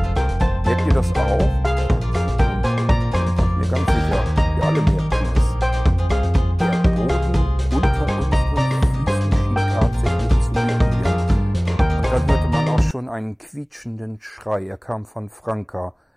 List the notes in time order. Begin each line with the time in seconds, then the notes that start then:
Already playing: F1 A4 F5
0.04 F4 A4 C5
0.15 C2 F4 A4 A#4 C5 G5, cross-stick, closed hi-hat
0.29 F1, closed hi-hat
0.40 F4 A4 C5 A5, kick, closed hi-hat
0.64 F2 F4 A4 C5 A5, closed hi-hat
0.78 cross-stick, closed hi-hat
0.90 kick, closed hi-hat
1.03 F4 A4 C5
1.14 C2 F4 A4 A#4 C5 G5, cross-stick, closed hi-hat
1.28 closed hi-hat
1.39 F4 A4 C5, kick, closed hi-hat
1.65 G#4 F5, closed hi-hat
1.77 F4 A4 C5, closed hi-hat
1.89 A#1, kick, closed hi-hat
2.01 F4 A#4 D5
2.13 F2 F4 G#4 A#4 D5 F5, cross-stick, closed hi-hat
2.28 A#1, closed hi-hat
2.38 F4 A#4 C5 G5, kick, closed hi-hat
2.63 A#2 F4 A#4 C5 D5 G#5, closed hi-hat
2.77 cross-stick, closed hi-hat
2.89 D5 A#5, kick, closed hi-hat
3.00 F4 A#4 D5
3.11 F2 F4 A#4 C5 D5 G#5, cross-stick, closed hi-hat
3.26 closed hi-hat
3.36 F4 A#4 D5, kick, closed hi-hat
3.63 closed hi-hat
3.75 F4 A#4 D5, cross-stick, closed hi-hat
3.88 D#2 A#4 G5, kick, crash
3.99 D#4 G4 A#4
4.11 A#1 D#4 G4 A#4 C5 G#5, cross-stick, closed hi-hat
4.26 D#2, closed hi-hat
4.36 D#4 G4 A#4 D#5 A#5, kick, closed hi-hat
4.61 D#3 D#4 G4 A#4 D5 A#5, closed hi-hat
4.75 cross-stick, closed hi-hat
4.87 kick, closed hi-hat
4.99 D#4 G4 A#4
5.10 A#1 D#4 G4 A#4 C5 G#5, cross-stick, closed hi-hat
5.24 closed hi-hat
5.35 D#4 G4 A#4, kick, closed hi-hat
5.61 C5 G5, closed hi-hat
5.73 D#4 G4 C5, closed hi-hat
5.85 F2, kick, closed hi-hat
5.98 F4 G#4 C5
6.09 C2 F4 G#4 C5 F5, cross-stick, closed hi-hat
6.23 F2, closed hi-hat
6.34 F4 G#4 C5, kick, closed hi-hat
6.59 F3 F4 G#4 A#4 C5 G5, closed hi-hat
6.72 cross-stick, closed hi-hat
6.84 G4 D#5, kick, closed hi-hat
6.96 F4 G#4 C5
7.09 C2 F4 G#4 C5 F5, cross-stick, closed hi-hat
7.22 closed hi-hat
7.34 F4 G#4 C5, kick, closed hi-hat
7.59 closed hi-hat
7.71 F4 G#4 C5, closed hi-hat
7.83 C2 A#4 G5, kick, closed hi-hat
7.95 D#4 G4 C5
8.07 G2 D#4 G4 C5 G#5, cross-stick, closed hi-hat
8.21 C2, closed hi-hat
8.31 D#4 G4 C5 D#5 A#5, kick, closed hi-hat
8.56 C3 D#4 G4 D5 A#5, closed hi-hat
8.71 cross-stick, closed hi-hat
8.83 kick, closed hi-hat
8.94 D#4 G4 D#5
9.06 G2 D#4 G4 C5 G#5, cross-stick, closed hi-hat
9.21 closed hi-hat
9.31 D#4 G4 C5, kick, closed hi-hat
9.56 A#4 G5, closed hi-hat
9.68 D#4 G4 C5, closed hi-hat
9.81 A#1, kick, closed hi-hat
9.93 D4 F4 A#4
10.04 F2 D4 F4 G#4 C5 F5, cross-stick, closed hi-hat
10.18 A#1, closed hi-hat
10.29 D4 F4 A#4, kick, closed hi-hat
10.54 A#2 D4 F4 A#4 G5, closed hi-hat
10.69 cross-stick, closed hi-hat
10.80 A#4 D#5, kick, closed hi-hat
10.91 D4 F4 A#4
11.03 F2 D4 F4 G#4 A#4 F5, cross-stick, closed hi-hat
11.18 closed hi-hat
11.28 G2 D4 F4 A#4, kick, closed hi-hat
11.54 F2, closed hi-hat
11.65 D4 F4 A#4, cross-stick, closed hi-hat
11.79 D#2 A#4 G5, kick, closed hi-hat
11.90 D#4 G4 A#4
12.03 A#1 D#4 G4 A#4 C5 G#5, cross-stick, closed hi-hat
12.16 D#2, closed hi-hat
12.28 D#4 G4 C5 D#5 A#5, kick, closed hi-hat
12.52 D#3 D#4 G4 A#4 D5 A#5, closed hi-hat
12.66 cross-stick, closed hi-hat
12.78 kick, closed hi-hat